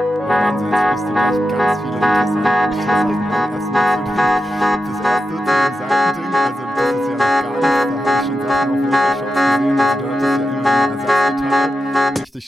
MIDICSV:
0, 0, Header, 1, 6, 480
1, 0, Start_track
1, 0, Tempo, 431655
1, 80, Time_signature, 4, 2, 24, 8
1, 13618, End_track
2, 0, Start_track
2, 0, Title_t, "Soft synth lead"
2, 0, Program_c, 0, 80
2, 0, Note_on_c, 0, 71, 92
2, 192, Note_off_c, 0, 71, 0
2, 219, Note_on_c, 0, 73, 87
2, 558, Note_off_c, 0, 73, 0
2, 1419, Note_on_c, 0, 71, 88
2, 1759, Note_off_c, 0, 71, 0
2, 7519, Note_on_c, 0, 71, 89
2, 7872, Note_off_c, 0, 71, 0
2, 8384, Note_on_c, 0, 71, 95
2, 8721, Note_off_c, 0, 71, 0
2, 13618, End_track
3, 0, Start_track
3, 0, Title_t, "Melodica"
3, 0, Program_c, 1, 22
3, 320, Note_on_c, 1, 59, 90
3, 320, Note_on_c, 1, 66, 84
3, 320, Note_on_c, 1, 68, 103
3, 544, Note_off_c, 1, 59, 0
3, 544, Note_off_c, 1, 66, 0
3, 544, Note_off_c, 1, 68, 0
3, 799, Note_on_c, 1, 68, 98
3, 800, Note_on_c, 1, 59, 90
3, 800, Note_on_c, 1, 66, 83
3, 1023, Note_off_c, 1, 59, 0
3, 1023, Note_off_c, 1, 66, 0
3, 1023, Note_off_c, 1, 68, 0
3, 1280, Note_on_c, 1, 59, 85
3, 1280, Note_on_c, 1, 66, 75
3, 1280, Note_on_c, 1, 68, 93
3, 1436, Note_off_c, 1, 59, 0
3, 1436, Note_off_c, 1, 66, 0
3, 1436, Note_off_c, 1, 68, 0
3, 1760, Note_on_c, 1, 66, 69
3, 1761, Note_on_c, 1, 59, 73
3, 1761, Note_on_c, 1, 68, 87
3, 1916, Note_off_c, 1, 59, 0
3, 1916, Note_off_c, 1, 66, 0
3, 1916, Note_off_c, 1, 68, 0
3, 2241, Note_on_c, 1, 59, 93
3, 2241, Note_on_c, 1, 66, 85
3, 2241, Note_on_c, 1, 68, 105
3, 2464, Note_off_c, 1, 59, 0
3, 2464, Note_off_c, 1, 66, 0
3, 2464, Note_off_c, 1, 68, 0
3, 2721, Note_on_c, 1, 59, 91
3, 2721, Note_on_c, 1, 66, 82
3, 2721, Note_on_c, 1, 68, 102
3, 2944, Note_off_c, 1, 59, 0
3, 2944, Note_off_c, 1, 66, 0
3, 2944, Note_off_c, 1, 68, 0
3, 3199, Note_on_c, 1, 59, 82
3, 3199, Note_on_c, 1, 66, 78
3, 3199, Note_on_c, 1, 68, 92
3, 3355, Note_off_c, 1, 59, 0
3, 3355, Note_off_c, 1, 66, 0
3, 3355, Note_off_c, 1, 68, 0
3, 3679, Note_on_c, 1, 59, 76
3, 3679, Note_on_c, 1, 66, 68
3, 3679, Note_on_c, 1, 68, 83
3, 3835, Note_off_c, 1, 59, 0
3, 3835, Note_off_c, 1, 66, 0
3, 3835, Note_off_c, 1, 68, 0
3, 4159, Note_on_c, 1, 68, 105
3, 4160, Note_on_c, 1, 59, 91
3, 4160, Note_on_c, 1, 66, 83
3, 4383, Note_off_c, 1, 68, 0
3, 4384, Note_off_c, 1, 59, 0
3, 4384, Note_off_c, 1, 66, 0
3, 4640, Note_on_c, 1, 59, 90
3, 4640, Note_on_c, 1, 66, 83
3, 4640, Note_on_c, 1, 68, 99
3, 4864, Note_off_c, 1, 59, 0
3, 4864, Note_off_c, 1, 66, 0
3, 4864, Note_off_c, 1, 68, 0
3, 5121, Note_on_c, 1, 59, 80
3, 5121, Note_on_c, 1, 66, 72
3, 5122, Note_on_c, 1, 68, 88
3, 5276, Note_off_c, 1, 59, 0
3, 5276, Note_off_c, 1, 66, 0
3, 5277, Note_off_c, 1, 68, 0
3, 5600, Note_on_c, 1, 59, 76
3, 5601, Note_on_c, 1, 66, 72
3, 5601, Note_on_c, 1, 68, 87
3, 5756, Note_off_c, 1, 59, 0
3, 5756, Note_off_c, 1, 66, 0
3, 5756, Note_off_c, 1, 68, 0
3, 6080, Note_on_c, 1, 61, 89
3, 6080, Note_on_c, 1, 66, 88
3, 6080, Note_on_c, 1, 68, 102
3, 6303, Note_off_c, 1, 68, 0
3, 6304, Note_off_c, 1, 61, 0
3, 6304, Note_off_c, 1, 66, 0
3, 6560, Note_on_c, 1, 61, 90
3, 6560, Note_on_c, 1, 66, 80
3, 6560, Note_on_c, 1, 68, 98
3, 6784, Note_off_c, 1, 61, 0
3, 6784, Note_off_c, 1, 66, 0
3, 6784, Note_off_c, 1, 68, 0
3, 7041, Note_on_c, 1, 61, 82
3, 7041, Note_on_c, 1, 66, 77
3, 7041, Note_on_c, 1, 68, 89
3, 7196, Note_off_c, 1, 61, 0
3, 7196, Note_off_c, 1, 66, 0
3, 7196, Note_off_c, 1, 68, 0
3, 7520, Note_on_c, 1, 61, 77
3, 7520, Note_on_c, 1, 68, 85
3, 7521, Note_on_c, 1, 66, 68
3, 7676, Note_off_c, 1, 61, 0
3, 7676, Note_off_c, 1, 66, 0
3, 7676, Note_off_c, 1, 68, 0
3, 7999, Note_on_c, 1, 66, 87
3, 8000, Note_on_c, 1, 61, 96
3, 8000, Note_on_c, 1, 68, 108
3, 8223, Note_off_c, 1, 61, 0
3, 8223, Note_off_c, 1, 66, 0
3, 8223, Note_off_c, 1, 68, 0
3, 8479, Note_on_c, 1, 61, 93
3, 8479, Note_on_c, 1, 68, 101
3, 8480, Note_on_c, 1, 66, 81
3, 8703, Note_off_c, 1, 61, 0
3, 8703, Note_off_c, 1, 66, 0
3, 8703, Note_off_c, 1, 68, 0
3, 8960, Note_on_c, 1, 61, 84
3, 8960, Note_on_c, 1, 66, 80
3, 8960, Note_on_c, 1, 68, 94
3, 9116, Note_off_c, 1, 61, 0
3, 9116, Note_off_c, 1, 66, 0
3, 9116, Note_off_c, 1, 68, 0
3, 9440, Note_on_c, 1, 61, 78
3, 9440, Note_on_c, 1, 66, 72
3, 9440, Note_on_c, 1, 68, 84
3, 9596, Note_off_c, 1, 61, 0
3, 9596, Note_off_c, 1, 66, 0
3, 9596, Note_off_c, 1, 68, 0
3, 9919, Note_on_c, 1, 66, 88
3, 9920, Note_on_c, 1, 61, 93
3, 9920, Note_on_c, 1, 68, 104
3, 10143, Note_off_c, 1, 66, 0
3, 10144, Note_off_c, 1, 61, 0
3, 10144, Note_off_c, 1, 68, 0
3, 10400, Note_on_c, 1, 61, 91
3, 10400, Note_on_c, 1, 66, 86
3, 10400, Note_on_c, 1, 68, 102
3, 10624, Note_off_c, 1, 61, 0
3, 10624, Note_off_c, 1, 66, 0
3, 10624, Note_off_c, 1, 68, 0
3, 10880, Note_on_c, 1, 61, 86
3, 10880, Note_on_c, 1, 66, 79
3, 10880, Note_on_c, 1, 68, 95
3, 11036, Note_off_c, 1, 61, 0
3, 11036, Note_off_c, 1, 66, 0
3, 11036, Note_off_c, 1, 68, 0
3, 11361, Note_on_c, 1, 61, 76
3, 11361, Note_on_c, 1, 66, 71
3, 11361, Note_on_c, 1, 68, 84
3, 11516, Note_off_c, 1, 61, 0
3, 11516, Note_off_c, 1, 66, 0
3, 11516, Note_off_c, 1, 68, 0
3, 11841, Note_on_c, 1, 61, 97
3, 11841, Note_on_c, 1, 66, 86
3, 11841, Note_on_c, 1, 68, 105
3, 12064, Note_off_c, 1, 61, 0
3, 12064, Note_off_c, 1, 66, 0
3, 12064, Note_off_c, 1, 68, 0
3, 12321, Note_on_c, 1, 61, 93
3, 12321, Note_on_c, 1, 66, 85
3, 12321, Note_on_c, 1, 68, 102
3, 12544, Note_off_c, 1, 61, 0
3, 12544, Note_off_c, 1, 66, 0
3, 12544, Note_off_c, 1, 68, 0
3, 12800, Note_on_c, 1, 66, 75
3, 12801, Note_on_c, 1, 61, 79
3, 12801, Note_on_c, 1, 68, 91
3, 12956, Note_off_c, 1, 61, 0
3, 12956, Note_off_c, 1, 66, 0
3, 12956, Note_off_c, 1, 68, 0
3, 13281, Note_on_c, 1, 61, 79
3, 13281, Note_on_c, 1, 66, 71
3, 13281, Note_on_c, 1, 68, 86
3, 13436, Note_off_c, 1, 61, 0
3, 13436, Note_off_c, 1, 66, 0
3, 13436, Note_off_c, 1, 68, 0
3, 13618, End_track
4, 0, Start_track
4, 0, Title_t, "Ambient pad"
4, 0, Program_c, 2, 92
4, 0, Note_on_c, 2, 56, 75
4, 0, Note_on_c, 2, 63, 71
4, 0, Note_on_c, 2, 82, 85
4, 5794, Note_off_c, 2, 63, 0
4, 5794, Note_off_c, 2, 82, 0
4, 5795, Note_off_c, 2, 56, 0
4, 5838, Note_on_c, 2, 68, 73
4, 5840, Note_on_c, 2, 61, 77
4, 5840, Note_on_c, 2, 75, 85
4, 13474, Note_off_c, 2, 68, 0
4, 13475, Note_off_c, 2, 61, 0
4, 13475, Note_off_c, 2, 75, 0
4, 13618, End_track
5, 0, Start_track
5, 0, Title_t, "Riser"
5, 0, Program_c, 3, 103
5, 13519, Note_on_c, 3, 60, 79
5, 13618, Note_off_c, 3, 60, 0
5, 13618, End_track
6, 0, Start_track
6, 0, Title_t, "Drums"
6, 13519, Note_on_c, 9, 42, 77
6, 13520, Note_on_c, 9, 36, 112
6, 13618, Note_off_c, 9, 36, 0
6, 13618, Note_off_c, 9, 42, 0
6, 13618, End_track
0, 0, End_of_file